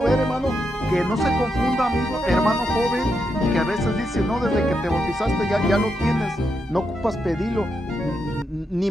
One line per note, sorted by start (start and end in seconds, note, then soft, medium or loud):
0.06 0.22 G#1 medium
0.06 0.23 G#1 medium
0.06 0.22 G#2 medium
0.06 0.22 D#3 medium
0.06 0.23 G#3 medium
0.06 0.23 C4 medium
0.06 0.33 D#4 medium
0.06 0.23 G4 medium
0.06 0.33 D#5 medium
0.06 0.43 G5 medium
0.36 0.40 G4 medium
0.36 0.40 G5 medium
0.43 0.59 D#1 medium
0.43 0.59 D#2 medium
0.43 0.59 D#3 soft
0.43 0.59 G#3 soft
0.43 0.59 C4 soft
0.43 0.60 C4 soft
0.43 0.59 G4 soft
0.43 0.60 G4 soft
0.43 0.70 G#4 medium
0.43 0.72 G#5 medium
0.43 1.13 C6 medium
0.72 1.06 G#4 medium
0.72 1.07 G#5 medium
0.80 0.96 G#1 medium
0.80 0.96 G#1 soft
0.80 0.96 G#2 soft
0.80 0.96 D#3 soft
0.80 0.96 G#3 soft
0.80 0.96 C4 soft
0.80 0.96 G4 soft
0.80 0.96 G4 medium
0.99 1.16 C#2 medium
1.04 1.08 C2 soft
1.08 1.13 C#2 medium
1.08 1.13 F4 medium
1.08 1.14 F5 medium
1.13 1.18 D2 medium
1.13 1.33 D#2 medium
1.17 1.33 D#2 medium
1.17 1.33 D#3 medium
1.17 1.33 G3 medium
1.17 1.33 A#3 medium
1.17 1.33 D#4 medium
1.17 1.33 G4 medium
1.17 2.08 G4 medium
1.17 2.08 G5 loud
1.17 1.52 A#5 medium
1.54 1.70 A#1 medium
1.54 1.70 A#2 soft
1.54 1.70 D#3 soft
1.54 1.70 G3 soft
1.54 1.70 A#3 soft
1.54 1.70 D#4 soft
1.54 1.70 G4 soft
1.54 1.70 G4 medium
1.54 1.75 C6 medium
1.73 3.41 A#5 loud
1.91 2.08 D#2 medium
1.91 2.08 D#3 soft
1.91 2.08 G3 soft
1.91 2.07 A#3 soft
1.91 2.08 A#3 soft
1.91 2.08 D#4 soft
1.91 2.08 G4 soft
2.12 2.20 D#4 medium
2.12 2.21 D#5 medium
2.22 2.26 C#4 medium
2.22 2.26 C#5 medium
2.29 2.45 A#1 medium
2.29 2.45 A#2 medium
2.29 2.45 D#3 medium
2.29 2.45 G3 medium
2.29 2.45 A#3 medium
2.29 2.45 D#4 medium
2.29 2.57 D#4 medium
2.29 2.45 G4 medium
2.33 2.60 D#5 medium
2.60 2.68 F4 soft
2.60 2.68 F5 medium
2.66 2.83 D#2 medium
2.66 2.83 D#3 soft
2.66 2.82 G3 soft
2.66 2.83 A#3 soft
2.66 2.83 D#4 soft
2.66 2.83 G4 medium
2.66 2.83 G4 soft
2.66 2.94 G4 medium
2.66 2.97 G5 medium
2.97 3.03 F4 medium
2.97 3.03 F5 medium
3.03 3.20 A#1 soft
3.03 3.20 A#1 medium
3.03 3.20 A#2 soft
3.03 3.20 D#3 soft
3.03 3.20 G3 soft
3.03 3.20 A#3 soft
3.03 3.20 D#4 soft
3.03 3.20 G4 medium
3.03 3.20 G4 soft
3.03 3.10 G5 medium
3.11 3.32 F4 medium
3.11 3.32 F5 medium
3.23 3.41 G#1 medium
3.28 3.32 G1 soft
3.28 3.36 G#1 medium
3.34 3.41 A1 medium
3.34 3.42 D#4 medium
3.34 3.42 D#5 medium
3.41 3.57 A#1 medium
3.41 3.56 A#2 medium
3.41 3.56 D3 medium
3.41 3.57 G#3 medium
3.41 3.57 A#3 medium
3.41 3.57 D4 medium
3.41 4.30 D4 medium
3.41 3.57 F4 medium
3.41 3.57 G#4 medium
3.41 4.37 D5 medium
3.41 3.80 A#5 medium
3.77 3.93 F1 medium
3.77 3.94 F1 medium
3.77 3.93 F2 medium
3.77 3.93 D3 soft
3.77 3.93 G#3 soft
3.77 3.93 A#3 soft
3.77 3.94 D4 soft
3.77 3.93 F4 soft
3.77 3.94 G#4 soft
3.77 4.45 G5 medium
4.14 4.30 A#1 medium
4.14 4.30 A#2 medium
4.14 4.30 D3 soft
4.14 4.30 G#3 soft
4.14 4.30 A#3 soft
4.14 4.30 D4 soft
4.14 4.30 F4 soft
4.14 4.30 G#4 soft
4.34 4.52 C#2 medium
4.34 4.39 F4 medium
4.34 4.39 F5 medium
4.38 4.42 C2 soft
4.43 4.47 C#2 medium
4.43 4.69 C#4 medium
4.43 4.72 C#5 medium
4.43 4.54 G5 medium
4.47 4.52 D2 medium
4.51 4.67 D#2 loud
4.51 4.67 D#2 medium
4.51 4.67 D#3 medium
4.51 4.67 G#3 medium
4.51 4.67 C4 medium
4.51 4.67 D#4 medium
4.51 4.67 G#4 medium
4.51 4.68 G#4 medium
4.51 4.91 G#5 medium
4.72 4.80 D#4 medium
4.72 4.80 D#5 medium
4.88 5.04 D#2 medium
4.88 5.04 D#3 medium
4.88 5.04 G3 soft
4.88 5.04 A#3 soft
4.88 5.04 D#4 soft
4.88 5.04 G4 medium
4.88 6.34 G4 medium
4.88 6.35 G5 medium
4.88 5.25 A#5 medium
5.25 5.41 A#1 medium
5.25 5.42 A#1 medium
5.25 5.42 A#2 medium
5.25 5.42 D#3 soft
5.25 5.42 G3 soft
5.25 5.41 A#3 soft
5.25 5.42 A#3 soft
5.25 5.41 D#4 soft
5.25 5.41 G4 medium
5.25 5.42 G4 soft
5.25 5.60 A#5 medium
5.44 5.62 F#1 medium
5.49 5.54 F1 soft
5.54 5.58 F#1 medium
5.54 5.63 G1 medium
5.62 5.78 G#1 medium
5.62 5.79 G#1 medium
5.62 5.79 G#2 medium
5.62 5.78 D#3 medium
5.62 5.78 G#3 medium
5.62 5.78 C4 medium
5.62 5.79 C4 medium
5.62 5.78 F4 medium
5.62 5.79 F4 medium
5.62 5.97 C6 loud
5.99 6.16 D#1 medium
5.99 6.16 D#2 medium
5.99 6.16 D#3 soft
5.99 6.16 G#3 soft
5.99 6.16 C4 soft
5.99 6.16 F4 soft
5.99 6.16 F4 medium
5.99 6.17 A#5 medium
6.19 6.36 G#5 medium
6.37 6.54 C2 medium
6.37 6.53 C3 medium
6.37 6.53 E3 soft
6.37 6.53 A#3 medium
6.37 6.54 A#3 soft
6.37 6.54 C4 soft
6.37 6.54 E4 medium
6.37 6.54 G4 medium
6.37 6.73 G5 medium
6.75 7.11 F2 soft
6.75 7.12 F2 soft
6.75 7.10 F3 soft
6.75 7.11 G#3 soft
6.75 7.12 C4 soft
6.75 7.13 G#4 soft
6.75 6.84 C5 medium
6.75 7.15 F5 medium
6.94 7.30 E5 medium
7.11 7.49 C2 soft
7.11 7.49 C3 soft
7.11 7.47 F3 soft
7.11 7.49 G#3 soft
7.11 7.49 C4 soft
7.11 7.50 G#4 soft
7.11 7.91 G#5 medium
7.33 7.68 F5 medium
7.50 7.87 F2 soft
7.50 7.87 F3 soft
7.50 7.87 G#3 soft
7.50 7.87 C4 soft
7.50 7.88 G#4 soft
7.70 7.79 G5 medium
7.87 8.24 A#1 medium
7.87 8.25 A#1 soft
7.87 8.25 A#2 soft
7.87 8.23 C#3 soft
7.87 8.24 F3 soft
7.87 8.25 A#3 soft
7.87 8.26 F4 soft
7.87 7.99 F5 medium
7.87 8.42 A#5 medium
7.99 8.08 C#5 medium
8.08 8.16 C5 medium
8.24 8.42 F1 soft
8.24 8.42 F2 soft
8.24 8.42 C#3 soft
8.24 8.42 F3 soft
8.24 8.42 A#3 soft
8.24 8.42 F4 soft
8.24 8.42 A#4 medium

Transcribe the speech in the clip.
ver, hermano, que no se confunda, amigo, hermano joven, que a veces dice, no, desde que te bautizaste ya, ya lo tienes, no ocupas pedirlo, ni